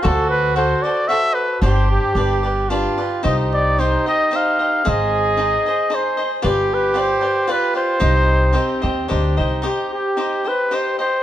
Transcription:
X:1
M:3/4
L:1/16
Q:1/4=112
K:Cm
V:1 name="Trumpet"
=A2 =B2 c2 d2 =e2 B2 | c2 G4 z6 | e2 d2 c2 e2 f4 | e8 c3 z |
G2 =B2 c4 B2 c2- | c8 z4 | G2 G4 =B2 c2 c2 |]
V:2 name="Cavaquinho"
[^F=Acd]4 [FAcd]2 [Acd]2 [FAcd]4 | [DGcd]4 [DG=Bd]2 [GBd]2 [DGBd]2 [GBd]2 | [EGce]4 [EGce]2 [Gce]2 [EGce]2 [Gce]2 | [EAce]4 [EAce]2 [Ace]2 [EAce]2 [Ace]2 |
[FG=Bd]4 [FGBd]2 [GBd]2 [FGBd]2 [GBd]2 | [EGce]4 [EGce]2 [Gce]2 [EGce]2 [Gce]2 | [EGce]4 [EGce]2 [Gce]2 [EGce]2 [Gce]2 |]
V:3 name="Trumpet"
^F8- F2 z2 | G4 G4 F4 | E12 | A8- A2 z2 |
G8 F4 | E4 C4 D2 E2 | z12 |]
V:4 name="Upright bass" clef=bass
D,,8 z4 | G,,,4 G,,,8 | C,,8 z4 | A,,,8 z4 |
G,,,8 z4 | C,,6 E,,2 D,,2 C,,2 | z12 |]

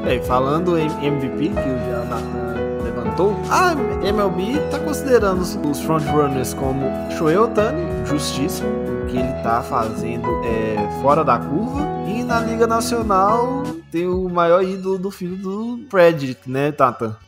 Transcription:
X:1
M:3/4
L:1/8
Q:1/4=119
K:E
V:1 name="Upright piano"
B3 A G2 | d4 B2 | A3 G F2 | B6 |
f3 e2 z | d2 c2 B2 | e4 [Bb]2 | [Gg]4 [Ff]2 |
[Ee]4 [Bb]2 |]
V:2 name="Upright piano"
E,, [G,E] [B,E] [G,E] [B,E] [G,E] | D,, [F,F] [B,F] [F,F] [B,F] [F,F] | D,, [F,F] [B,F] [F,F] B, [F,F] | E,, [G,E] [B,E] [G,E] [B,E] [G,E] |
E,, [G,E] [B,E] [G,E] [B,E] [G,E] | D,, [F,F] [B,F] [F,F] [B,F] [F,F] | E,, [E,G] [B,G] [E,G] [B,G] [E,G] | (3E,, B,, E, (3B, E B, (3E, B, B,, |
(3E,, E, B,, (3B, E B, (3E, B, B,, |]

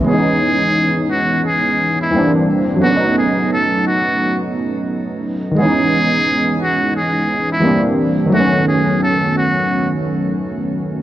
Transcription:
X:1
M:4/4
L:1/16
Q:"Swing 16ths" 1/4=87
K:C#m
V:1 name="Muted trumpet"
G6 F2 G3 E2 z3 | F2 G2 A2 F3 z6 z | G6 F2 G3 E2 z3 | F2 G2 A2 F3 z6 z |]
V:2 name="Synth keys"
[E,G,B,CD]12 [E,=G,_B,=C=D]4 | [F,A,B,C=D^D]16 | [D,E,G,B,CD]12 [E,=G,_B,=C=D]4 | [D,F,A,B,C]16 |]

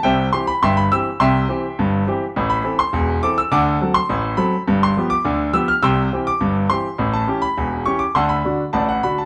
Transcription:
X:1
M:2/4
L:1/16
Q:1/4=104
K:C
V:1 name="Grand piano"
[ceg]2 c' b [egc'] b e'2 | [egc']8 | z b2 c'3 d' e' | [^fad']3 c'3 b2 |
z c'2 d'3 e' f' | [gc'e']3 d'3 c'2 | z a2 b3 ^c' d' | [^fac'] b3 [dfa] f b a |]
V:2 name="Grand piano" clef=bass
[C,,C,]2 [E,CG]2 [G,,,G,,]2 [E,CG]2 | [C,,C,]2 [E,CG]2 [G,,,G,,]2 [E,CG]2 | [A,,,A,,]2 [E,CA]2 [E,,,E,,]2 [E,CA]2 | [D,,D,]2 [^F,CA]2 [A,,,A,,]2 [F,CA]2 |
[G,,,G,,]2 [F,B,G]2 [D,,D,]2 [F,B,G]2 | [C,,C,]2 [E,CG]2 [G,,,G,,]2 [E,CG]2 | [A,,,A,,]2 [E,^CG]2 [E,,,E,,]2 [E,CG]2 | [D,,D,]2 [D,D^F]2 [A,,,A,,]2 [D,DF]2 |]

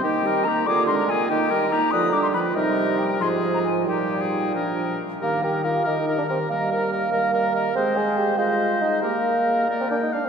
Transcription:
X:1
M:6/8
L:1/16
Q:3/8=94
K:Eb
V:1 name="Flute"
g4 b2 d'2 c' b a2 | g4 b2 e'2 d' c' =b2 | e4 g2 c'3 b a2 | g8- g2 z2 |
B2 B2 B2 B2 B2 B2 | e2 e2 e2 e2 e2 e2 | e6 e6 | e6 d4 z2 |]
V:2 name="Oboe"
G2 B2 G2 A2 B2 A2 | G2 B2 G2 =B2 G2 B2 | B6 A6 | G3 A3 B4 z2 |
B2 B2 B2 B2 B2 B2 | B2 B2 B2 B2 B2 B2 | c6 c6 | B6 B2 g2 f2 |]
V:3 name="Clarinet"
E2 G2 E2 F2 D2 F2 | E2 G2 E2 F2 D2 F2 | E6 F6 | E6 D4 z2 |
G2 G2 G2 G2 G2 G2 | B2 B2 B2 B2 B2 B2 | A6 A6 | G3 A3 B4 z2 |]
V:4 name="Bassoon"
E,6 D,6 | E,6 D,6 | C,6 A,,6 | B,,8- B,,2 z2 |
B,2 G2 F2 E3 D C2 | B,12 | C2 A2 G2 F4 E2 | B,6 z C D E D C |]
V:5 name="French horn" clef=bass
B,2 G,2 B,2 B,2 A,2 B,2 | B,2 G,2 B,2 F,2 G,2 F,2 | G,6 F,6 | G,6 F,4 z2 |
E,6 E,6 | G,6 G,6 | A,12 | B,6 B,4 z2 |]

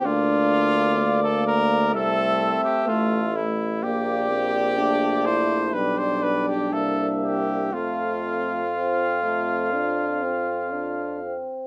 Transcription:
X:1
M:4/4
L:1/16
Q:1/4=62
K:F
V:1 name="Cornet"
d8 e6 z2 | d8 d4 e4 | f12- f2 z2 |]
V:2 name="Trumpet"
F4- F A B2 A3 G F2 E2 | G6 c2 =B c B G A2 G2 | F12- F2 z2 |]
V:3 name="French horn"
D4 B,4 C4 A,2 z2 | B,2 C2 D2 E2 D8 | C12- C2 z2 |]
V:4 name="Euphonium"
B,8 A,6 z2 | B,4 A,4 G,2 G,2 B,4 | A,4 C2 A,2 D2 C2 D2 C2 |]
V:5 name="Tuba" clef=bass
D,,8 C,,2 z2 A,,,4 | B,,,8 =B,,,4 C,,4 | F,,12- F,,2 z2 |]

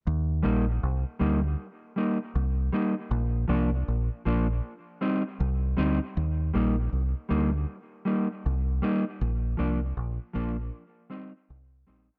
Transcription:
X:1
M:4/4
L:1/16
Q:"Swing 16ths" 1/4=79
K:Eb
V:1 name="Clean electric guitar"
z2 [G,B,E]2 z2 [G,B,E]2 z2 [G,B,E]2 z2 [G,B,E]2 | z2 [F,B,D]2 z2 [F,B,D]2 z2 [G,CE]2 z2 [G,CE]2 | z2 [G,B,E]2 z2 [G,B,E]2 z2 [G,B,E]2 z2 [G,B,E]2 | z2 [F,B,D]2 z2 [F,B,D]2 z2 [G,CE]2 z2 [G,CE]2 |]
V:2 name="Fingered electric bass" clef=bass
E,,2 B,,,2 C,, z D,,2 z4 C,,2 z2 | B,,,2 C,,2 B,,, z B,,,2 z4 C,,2 D,, z | E,,2 B,,,2 C,, z D,,2 z4 C,,2 z2 | B,,,2 C,,2 B,,, z B,,,2 z4 C,,2 B,,, z |]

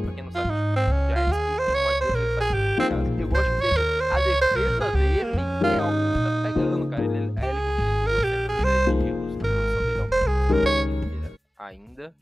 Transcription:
X:1
M:4/4
L:1/8
Q:"Swing" 1/4=148
K:Bbdor
V:1 name="Tenor saxophone"
z F E C D F A c | d c B A G C z2 | c d B c d c B A | G B, D F E4- |
E2 z2 A3 B | G A c z3 B2- | B c A B d z3 |]
V:2 name="Upright piano"
z8 | z4 z [F,B,EAc]3 | z8 | z3 [E,A,DGB]3 z2 |
[F,B,EAc] z [F,B,EAB] z4 z | z3 [F,B,EAc]3 z2 | z3 [E,A,DGB]3 z2 |]
V:3 name="Upright bass" clef=bass
F,,2 A,,2 D,,2 E,,2 | D,,2 B,,,2 A,,, z (3C,, B,,, A,,, | (3D,, B,,, A,,, E,,2 D,,2 (3C,, B,,, A,,, | D,, z F,,2 A,,2 B,,2 |
D,2 A,,2 D,,2 A,,,2 | B,,,2 C,,2 F,,,2 A,,,2 | (3B,,, A,,, F,,, C,,2 D,,2 E,, z |]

